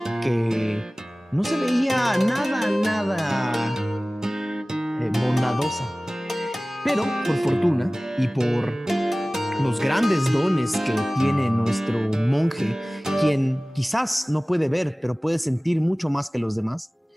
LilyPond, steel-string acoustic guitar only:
\new Staff \with { instrumentName = "Steel-string acoustic guitar" } { \clef bass \time 4/4 \key g \phrygian \tempo 4 = 129 bes,4 <f bes d'>4 f,4 <f bes d'>4 | c4 <g c' ees'>4 g,4 <g c' ees'>4 | aes,4 <aes c' ees'>4 ees4 <aes c' ees'>4 | f,4 <f aes c'>4 c4 <f aes c'>4 |
g,4 <g bes d'>4 d4 <g bes d'>4 | aes,4 <aes c' ees'>4 ees4 <aes c' ees'>4 | g,4 <g bes d'>4 d4 <g bes d'>4 | <g, d g bes d'>8 r2. r8 | }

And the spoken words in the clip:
que no se veía nada, nada eh, bondadosa. Pero por fortuna y por los grandes dones que tiene nuestro monje, quien quizás no puede ver, pero puede sentir mucho más que los demás,